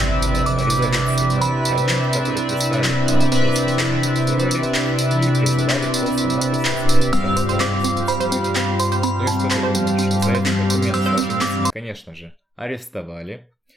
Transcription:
0.00 3.29 C3 medium
0.00 7.09 C3 medium
0.00 3.29 C4 medium
0.00 7.09 D4 medium
0.00 7.09 E4 medium
0.00 3.29 B4 medium
0.00 7.09 B4 medium
0.00 3.29 D5 medium
0.00 3.29 E5 medium
0.00 0.49 E6 loud
0.00 impact medium
0.22 tambourine medium
0.35 tambourine soft
0.46 1.44 D6 medium
0.46 tambourine soft
0.58 tambourine soft
0.70 tambourine medium
0.82 tambourine soft
0.94 clap loud
0.94 tambourine soft
1.18 tambourine medium
1.30 tambourine soft
1.41 3.04 B5 medium
1.41 tambourine soft
1.65 tambourine medium
1.78 tambourine soft
1.89 clap loud
1.89 tambourine soft
2.13 tambourine medium
2.25 tambourine soft
2.37 tambourine soft
2.49 tambourine soft
2.60 tambourine medium
2.73 tambourine soft
2.84 clap loud
2.84 tambourine soft
3.08 tambourine medium
3.20 tambourine soft
3.32 7.10 C3 medium
3.32 7.10 C4 medium
3.32 7.10 B4 medium
3.32 7.10 D5 medium
3.32 7.10 E5 medium
3.32 tambourine soft
3.56 tambourine medium
3.68 tambourine soft
3.79 clap loud
3.79 tambourine soft
4.03 tambourine medium
4.16 tambourine soft
4.27 tambourine soft
4.39 tambourine soft
4.51 tambourine medium
4.63 tambourine soft
4.74 clap loud
4.74 tambourine soft
4.99 tambourine medium
5.11 tambourine soft
5.22 tambourine soft
5.35 tambourine soft
5.46 tambourine medium
5.58 tambourine soft
5.70 clap loud
5.70 tambourine soft
5.82 tambourine soft
5.94 tambourine medium
6.06 tambourine soft
6.18 tambourine soft
6.30 tambourine soft
6.41 tambourine medium
6.54 tambourine soft
6.65 clap loud
6.65 tambourine soft
6.89 tambourine medium
7.01 tambourine soft
7.13 11.70 G2 medium
7.13 11.70 G3 medium
7.13 10.91 G3 medium
7.13 11.70 C4 medium
7.13 7.16 C4 medium
7.13 10.91 C4 medium
7.13 10.90 F4 medium
7.13 10.91 G4 medium
7.13 10.91 F5 medium
7.13 7.57 E6 loud
7.13 tambourine soft
7.37 7.42 C5 medium
7.37 tambourine medium
7.49 7.54 C5 medium
7.49 tambourine soft
7.60 7.66 C4 medium
7.60 8.09 D6 medium
7.60 clap loud
7.60 tambourine soft
7.84 7.87 C4 medium
7.84 tambourine medium
7.97 tambourine soft
8.08 8.13 C5 medium
8.08 8.82 B5 medium
8.08 tambourine soft
8.20 8.25 C5 medium
8.20 tambourine soft
8.32 8.37 C4 medium
8.32 tambourine medium
8.44 tambourine soft
8.55 8.59 C4 medium
8.55 clap medium
8.55 tambourine soft
8.79 8.85 C5 medium
8.79 9.04 C6 medium
8.79 tambourine medium
8.92 8.97 C5 loud
8.92 tambourine soft
9.03 9.09 C4 medium
9.03 9.25 B5 medium
9.03 tambourine soft
9.27 9.30 C4 medium
9.27 10.66 A5 medium
9.27 tambourine medium
9.39 tambourine soft
9.51 9.56 C5 medium
9.51 clap loud
9.51 tambourine soft
9.63 9.68 C5 medium
9.75 9.80 C4 medium
9.75 tambourine medium
9.87 tambourine soft
9.98 10.02 C4 medium
9.98 tambourine soft
10.11 tambourine soft
10.22 10.28 C5 medium
10.22 tambourine medium
10.35 10.40 C5 loud
10.35 tambourine soft
10.46 10.51 C4 medium
10.46 clap loud
10.46 tambourine soft
10.70 10.73 C4 medium
10.70 tambourine medium
10.82 tambourine soft
10.94 11.70 E3 medium
10.94 11.70 G3 medium
10.94 11.70 C4 medium
10.94 11.70 G4 medium
10.94 10.99 C5 medium
10.94 11.70 F5 medium
10.94 11.43 E6 loud
10.94 tambourine soft
11.06 11.11 C5 loud
11.17 11.23 C4 medium
11.17 tambourine medium
11.30 tambourine soft
11.41 11.44 C4 medium
11.41 11.66 D6 medium
11.41 clap loud
11.41 tambourine soft
11.65 11.70 C5 medium
11.65 11.70 C6 medium
11.65 tambourine medium

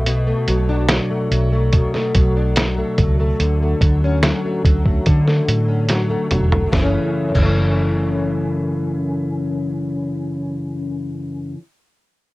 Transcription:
0.00 0.31 B1 medium
0.00 0.26 A3 medium
0.06 1.72 B2 medium
0.06 closed hi-hat medium
0.27 1.10 A3 medium
0.48 0.98 B1 medium
0.48 0.90 F#3 medium
0.48 closed hi-hat medium
0.69 2.36 D4 medium
0.89 1.31 F#3 medium
0.89 snare loud
0.89 closed hi-hat medium
1.10 1.52 A3 medium
1.31 1.81 B1 medium
1.31 2.16 F#3 medium
1.31 closed hi-hat medium
1.52 1.94 A3 medium
1.73 3.40 B2 medium
1.73 kick medium
1.73 closed hi-hat medium
1.94 2.77 A3 medium
1.94 snare soft
2.15 2.81 B1 medium
2.15 2.57 F#3 medium
2.15 kick medium
2.15 closed hi-hat medium
2.37 4.04 D4 medium
2.56 2.99 F#3 medium
2.56 snare medium
2.56 closed hi-hat loud
2.78 3.20 A3 medium
2.98 3.32 C#2 medium
2.98 3.83 F#3 soft
2.98 kick medium
2.98 closed hi-hat medium
3.20 3.62 A3 medium
3.40 3.73 D2 loud
3.40 5.06 D3 medium
3.40 closed hi-hat medium
3.63 4.45 A3 medium
3.81 4.31 D2 medium
3.81 4.23 F#3 soft
3.81 kick medium
3.81 closed hi-hat medium
4.04 5.68 C#4 medium
4.23 4.65 F#3 medium
4.23 snare medium
4.23 closed hi-hat medium
4.45 4.86 A3 soft
4.65 4.98 D2 medium
4.65 5.48 F#3 medium
4.65 kick medium
4.65 closed hi-hat medium
4.86 5.27 A3 soft
4.86 kick medium
5.06 5.40 D3 loud
5.06 6.72 D3 medium
5.06 kick medium
5.06 closed hi-hat medium
5.27 6.09 A3 soft
5.27 snare soft
5.48 6.15 A2 medium
5.48 5.89 F#3 soft
5.48 closed hi-hat medium
5.68 6.83 C#4 medium
5.89 6.31 F#3 medium
5.89 snare soft
5.89 closed hi-hat medium
6.09 6.51 A3 soft
6.31 6.64 E1 medium
6.31 6.76 F#3 soft
6.31 closed hi-hat medium
6.31 mid tom medium
6.52 6.80 A3 soft
6.52 floor tom medium
6.67 7.29 F#2 medium
6.72 6.96 F#1 medium
6.72 7.34 C#3 medium
6.72 7.32 E3 medium
6.72 kick medium
6.72 snare medium
6.80 7.42 A3 medium
6.80 7.46 C#4 medium
7.29 11.53 F#2 medium
7.35 11.52 F#1 medium
7.35 11.56 C#3 medium
7.35 kick medium
7.35 crash medium
7.39 11.58 E3 medium
7.43 11.60 A3 medium
7.43 11.62 C#4 medium

